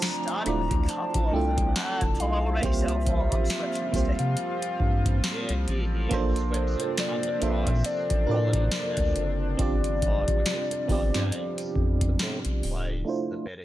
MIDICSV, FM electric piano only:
0, 0, Header, 1, 2, 480
1, 0, Start_track
1, 0, Tempo, 869565
1, 1452, Time_signature, 4, 2, 24, 8
1, 7438, End_track
2, 0, Start_track
2, 0, Title_t, "FM electric piano"
2, 0, Program_c, 0, 5
2, 0, Control_c, 0, 64, 127
2, 0, Note_on_c, 0, 57, 96
2, 0, Note_on_c, 0, 60, 93
2, 0, Note_on_c, 0, 62, 90
2, 0, Note_on_c, 0, 65, 91
2, 0, Note_on_c, 0, 72, 105
2, 0, Note_on_c, 0, 79, 67
2, 131, Note_off_c, 0, 57, 0
2, 134, Note_off_c, 0, 62, 0
2, 137, Note_off_c, 0, 60, 0
2, 140, Note_off_c, 0, 65, 0
2, 143, Note_off_c, 0, 72, 0
2, 244, Note_on_c, 0, 57, 76
2, 251, Note_on_c, 0, 62, 70
2, 256, Note_on_c, 0, 64, 70
2, 262, Note_on_c, 0, 65, 72
2, 268, Note_on_c, 0, 74, 83
2, 653, Note_off_c, 0, 57, 0
2, 656, Note_off_c, 0, 62, 0
2, 659, Note_off_c, 0, 64, 0
2, 662, Note_off_c, 0, 65, 0
2, 665, Note_off_c, 0, 74, 0
2, 725, Note_on_c, 0, 57, 80
2, 732, Note_on_c, 0, 62, 71
2, 738, Note_on_c, 0, 64, 75
2, 743, Note_on_c, 0, 65, 73
2, 749, Note_on_c, 0, 69, 84
2, 1332, Note_off_c, 0, 57, 0
2, 1335, Note_off_c, 0, 62, 0
2, 1338, Note_off_c, 0, 64, 0
2, 1341, Note_off_c, 0, 65, 0
2, 1344, Note_off_c, 0, 69, 0
2, 1442, Note_on_c, 0, 58, 97
2, 1448, Note_on_c, 0, 60, 93
2, 1454, Note_on_c, 0, 65, 86
2, 1459, Control_c, 0, 64, 0
2, 1460, Note_on_c, 0, 67, 87
2, 1461, Note_off_c, 0, 79, 0
2, 1466, Note_on_c, 0, 72, 109
2, 1567, Control_c, 0, 64, 127
2, 2050, Note_off_c, 0, 58, 0
2, 2053, Note_off_c, 0, 60, 0
2, 2056, Note_off_c, 0, 65, 0
2, 2059, Note_off_c, 0, 67, 0
2, 2062, Note_off_c, 0, 72, 0
2, 2163, Note_on_c, 0, 58, 75
2, 2170, Note_on_c, 0, 60, 68
2, 2176, Note_on_c, 0, 65, 65
2, 2181, Note_on_c, 0, 67, 68
2, 2188, Note_on_c, 0, 72, 79
2, 2959, Note_off_c, 0, 58, 0
2, 2962, Note_off_c, 0, 60, 0
2, 2965, Note_off_c, 0, 65, 0
2, 2968, Note_off_c, 0, 67, 0
2, 2971, Note_off_c, 0, 72, 0
2, 3363, Note_on_c, 0, 58, 118
2, 3370, Note_on_c, 0, 61, 87
2, 3376, Note_on_c, 0, 65, 105
2, 3380, Control_c, 0, 64, 0
2, 3381, Note_on_c, 0, 69, 106
2, 3387, Note_on_c, 0, 72, 127
2, 3405, Note_on_c, 0, 62, 105
2, 3412, Note_off_c, 0, 61, 0
2, 3481, Control_c, 0, 64, 127
2, 3971, Note_off_c, 0, 58, 0
2, 3977, Note_off_c, 0, 65, 0
2, 3980, Note_off_c, 0, 69, 0
2, 3983, Note_off_c, 0, 72, 0
2, 3992, Note_off_c, 0, 62, 0
2, 4083, Note_on_c, 0, 58, 81
2, 4090, Note_on_c, 0, 62, 68
2, 4096, Note_on_c, 0, 65, 68
2, 4101, Note_on_c, 0, 69, 70
2, 4107, Note_on_c, 0, 72, 83
2, 4493, Note_off_c, 0, 58, 0
2, 4496, Note_off_c, 0, 62, 0
2, 4499, Note_off_c, 0, 65, 0
2, 4501, Note_off_c, 0, 69, 0
2, 4505, Note_off_c, 0, 72, 0
2, 4564, Note_on_c, 0, 70, 81
2, 4570, Note_on_c, 0, 62, 73
2, 4575, Note_on_c, 0, 65, 73
2, 4582, Note_on_c, 0, 69, 75
2, 4588, Note_on_c, 0, 74, 88
2, 5171, Note_off_c, 0, 70, 0
2, 5174, Note_off_c, 0, 62, 0
2, 5177, Note_off_c, 0, 65, 0
2, 5180, Note_off_c, 0, 69, 0
2, 5183, Note_off_c, 0, 74, 0
2, 5284, Note_on_c, 0, 60, 97
2, 5290, Note_on_c, 0, 62, 91
2, 5296, Note_on_c, 0, 65, 93
2, 5299, Control_c, 0, 64, 0
2, 5302, Note_on_c, 0, 67, 91
2, 5308, Note_on_c, 0, 74, 108
2, 5406, Control_c, 0, 64, 127
2, 5891, Note_off_c, 0, 60, 0
2, 5894, Note_off_c, 0, 62, 0
2, 5897, Note_off_c, 0, 65, 0
2, 5900, Note_off_c, 0, 67, 0
2, 5903, Note_off_c, 0, 74, 0
2, 6004, Note_on_c, 0, 59, 71
2, 6010, Note_on_c, 0, 62, 77
2, 6017, Note_on_c, 0, 65, 85
2, 6022, Note_on_c, 0, 67, 85
2, 6029, Note_on_c, 0, 74, 97
2, 6040, Note_on_c, 0, 60, 90
2, 6050, Note_off_c, 0, 59, 0
2, 6803, Note_off_c, 0, 62, 0
2, 6806, Note_off_c, 0, 65, 0
2, 6809, Note_off_c, 0, 67, 0
2, 6812, Note_off_c, 0, 74, 0
2, 6818, Note_off_c, 0, 60, 0
2, 7202, Note_on_c, 0, 57, 95
2, 7208, Note_on_c, 0, 62, 90
2, 7214, Note_on_c, 0, 64, 95
2, 7220, Control_c, 0, 64, 0
2, 7220, Note_on_c, 0, 65, 91
2, 7226, Note_on_c, 0, 72, 110
2, 7310, Control_c, 0, 64, 127
2, 7438, Note_off_c, 0, 57, 0
2, 7438, Note_off_c, 0, 62, 0
2, 7438, Note_off_c, 0, 64, 0
2, 7438, Note_off_c, 0, 65, 0
2, 7438, Note_off_c, 0, 72, 0
2, 7438, End_track
0, 0, End_of_file